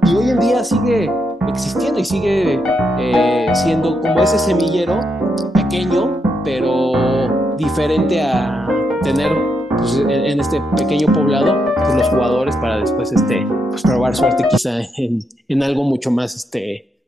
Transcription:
0.03 C#2
0.37 A#3 C#4 F4
0.71 G#1 G#2
1.06 A#3 C#4 F4
1.41 C2
1.75 A#3 C4 D4 E4
2.10 G1
2.45 A#3 C4 D4 E4
2.65 D#5 F#5
2.78 B1
3.12 A#3 B3 D#4 D#5 G#5
3.47 F#1 D#5 F#5
3.82 A#3 B3 D#4
4.05 D#5 F#5
4.16 D#2 A#4 D#5
4.51 F#3 C#4 D#4
4.87 D2
5.20 F#3 G#3 C4 D4
5.55 C#2
5.90 F3 C4 C#4
6.24 G#1
6.60 F3 C4 C#4
6.94 A#1 A#2
7.28 G#3 A#3 C4 C#4
7.63 D#2
7.97 G3 C#4 D#4
8.33 C2
8.67 A#3 C4 D#4 C5
8.90 A#4
9.01 G1 A#4
9.24 C5
9.35 A#3 C4 D#4
9.71 A#1 A#2
10.04 G#3 A#3 C#4
10.39 D#2
10.72 G3 C#4 D#4 F4
11.07 G#2 C4
11.41 G#3 A#3 C4 G4 D5
11.46 D#5
11.66 D5
11.76 D#2
11.81 D5
12.00 D#5
12.11 G#3 A#3 C4 G4
12.46 D#2
12.81 C#4 D#4 F#4
13.16 G#2 C4
13.49 G#3 A#3 C4 F#4
13.84 C#2
14.18 C4 C#4 F4
14.23 F5
14.43 D#5
14.53 G#1 C3

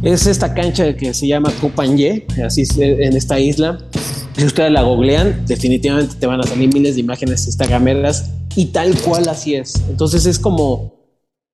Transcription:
Already playing: A#1
0.21 B1, kick, closed hi-hat
0.63 closed hi-hat
1.04 closed hi-hat
1.45 snare, closed hi-hat
1.87 closed hi-hat
2.28 A#1, closed hi-hat
2.70 B1, kick, closed hi-hat
3.11 closed hi-hat
3.52 closed hi-hat
3.93 snare, closed hi-hat
4.35 snare, closed hi-hat
4.76 G#1, kick, closed hi-hat
5.18 A#1, kick, closed hi-hat
5.60 closed hi-hat
6.01 closed hi-hat
6.43 snare, closed hi-hat
6.85 closed hi-hat
7.26 F#1, closed hi-hat
7.68 F1, kick, closed hi-hat
8.10 closed hi-hat
8.51 closed hi-hat
8.92 snare, closed hi-hat
9.34 closed hi-hat
9.75 F#1, kick, closed hi-hat
10.16 G#1, kick, closed hi-hat
10.58 closed hi-hat

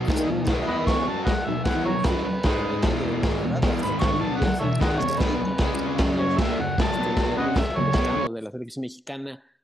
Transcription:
0.08 D#3 A#3 D#4, kick, snare, crash
0.28 B2 F#3
0.47 B2 F#3 B3, kick, snare, crash
0.67 E3 B3 E4 D#5 F#5 B5
0.87 C#6, kick, snare, crash
1.07 F#3 C#4 F#4 A5
1.25 B4 D#5 F#5, muted distorted electric guitar stroke, kick, snare, crash
1.47 B2 F#3 E5
1.64 E3 B3 E4 F#5, kick, snare, crash
1.85 B2 F#3 F#4 A#4 C#5
2.04 F#3 C#4 F#4 B4, kick, snare, crash
2.27 muted distorted electric guitar stroke
2.43 G#3 D#4 G#4, kick, snare, crash
2.82 E2, kick, snare, crash
2.87 B2 E3
3.23 G#2 D#3 G#3, kick, snare, crash
3.45 E2 B2
3.62 E2 B2 E3, kick, snare, crash
3.83 G#2 D#3 G#3 B5
4.00 C#6, kick, snare, crash
4.20 B2 F#3 B3 A5
4.37 F#5
4.42 muted distorted electric guitar stroke, kick, snare, crash
4.59 E2 B2 A4 C#5 E5
4.80 G#2 D#3 G#3 B4 D#5 F#5, kick, snare, crash
5.00 E2 B2 C#5
5.18 B2 F#3 B3 B4, kick, snare, crash
5.41 muted distorted electric guitar stroke
5.58 C#3, kick, snare, crash
5.62 G#3 C#4
5.98 F#2 C#3 F#3, kick, snare, crash
6.18 C#5
6.38 A#2 F3 A#3 E5, kick, snare, crash
6.59 F#2 C#3 F#5
6.78 F#2 C#3 F#3 A5, kick, snare, crash
6.99 B2 F#3 B3
7.17 kick, snare, crash
7.38 C#3 G#3 C#4 B4 D#5 F#5
7.56 E5, muted distorted electric guitar stroke, kick, snare, crash
7.77 F#2 C#3 C#5
7.93 B2, kick, snare, crash
7.97 F#3 B3
8.15 C#3 G#3 C#4

